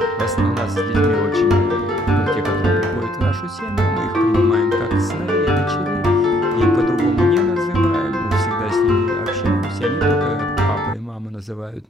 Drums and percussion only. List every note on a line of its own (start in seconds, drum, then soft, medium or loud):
0.20 djembe slap medium
0.29 djembe tone medium
0.38 djembe bass medium
0.48 djembe slap soft
0.57 djembe slap medium
0.66 djembe tone medium
0.94 djembe bass medium
1.04 djembe slap medium
1.04 djembe tone medium
1.41 djembe slap soft
1.41 djembe tone medium
1.51 djembe slap medium
1.51 djembe bass medium
1.60 djembe slap soft
1.79 djembe tone medium
1.98 djembe slap medium
2.07 djembe bass medium
2.17 djembe tone medium
2.45 djembe slap medium
2.55 djembe tone medium
2.64 djembe bass medium
2.83 djembe slap medium
2.93 djembe tone medium
3.21 djembe slap soft
3.21 djembe bass medium
3.68 djembe tone medium
3.78 djembe slap medium
3.78 djembe bass medium
4.06 djembe tone medium
4.34 djembe slap soft
4.34 djembe bass medium
4.44 djembe tone medium
4.53 djembe slap soft
4.63 djembe slap soft
4.72 djembe slap medium
4.81 djembe tone soft
4.91 djembe bass medium
5.01 djembe slap soft
5.10 djembe slap medium
5.19 djembe tone soft
5.47 djembe bass medium
5.57 djembe slap soft
5.57 djembe tone soft
5.95 djembe slap soft
5.95 djembe tone soft
6.04 djembe slap medium
6.04 djembe bass medium
6.13 djembe slap soft
6.32 djembe tone medium
6.51 djembe slap soft
6.61 djembe bass medium
6.99 djembe slap medium
7.08 djembe tone soft
7.17 djembe bass medium
7.37 djembe slap medium
7.46 djembe tone soft
7.74 djembe bass medium
7.84 djembe slap soft
7.84 djembe tone soft
8.22 djembe slap soft
8.22 djembe tone soft
8.31 djembe slap medium
8.31 djembe bass medium
8.41 djembe slap soft
8.59 djembe tone soft
8.78 djembe slap soft
8.88 djembe bass medium
8.98 djembe tone soft
9.26 djembe slap medium
9.35 djembe tone soft
9.45 djembe bass medium
9.54 djembe slap soft
9.63 djembe slap medium
10.01 djembe bass medium
10.10 djembe slap soft
10.10 djembe tone soft
10.48 djembe slap soft
10.48 djembe tone soft
10.58 djembe slap medium
10.58 djembe bass medium
10.67 djembe slap soft
10.86 djembe tone soft